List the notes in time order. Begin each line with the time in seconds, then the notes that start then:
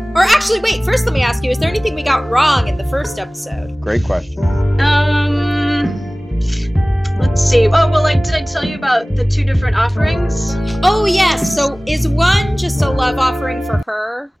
Already playing: A1 A3 A#3 F4 G4 C#5 E5
0.23 G4, cross-stick, closed hi-hat
0.70 A#1 A4, closed hi-hat
1.16 C#2 G4, kick, closed hi-hat
1.57 D3 D4
1.63 D2 F4 A4, kick, closed hi-hat
1.69 C5
2.10 closed hi-hat
2.55 C2, kick, closed hi-hat
3.02 muted fretless electric bass stroke, cross-stick, closed hi-hat
3.50 D2, closed hi-hat
3.96 kick, closed hi-hat
4.37 G3 D4
4.42 G1 F3 G3 A#3 F4 G4 A4, kick, closed hi-hat, crash
4.49 A#4
4.90 D4, closed hi-hat
5.35 F4, closed hi-hat
5.82 snare, closed hi-hat
6.29 A1, closed hi-hat
6.75 F#1 G4, kick, closed hi-hat
7.16 G3 D4
7.22 G1 F4 A4, kick, closed hi-hat
7.28 C5
7.69 closed hi-hat
8.14 F1, kick, closed hi-hat
8.61 muted fretless electric bass stroke, snare, closed hi-hat
9.08 G1, closed hi-hat
9.54 kick, closed hi-hat
9.95 A3 E4
10.00 A1 A#2 C#3 G3 G4 A#4, kick, closed hi-hat
10.07 C5
10.13 C#5
10.48 C#4, closed hi-hat
10.93 E4, closed hi-hat
11.40 snare, closed hi-hat
11.87 A#1, closed hi-hat
12.33 C#2 G4, kick, closed hi-hat
12.75 D3 D4
12.80 D2 D3 C4 F4 A4, kick, closed hi-hat
12.87 C5
13.28 closed hi-hat
13.73 C2, kick, closed hi-hat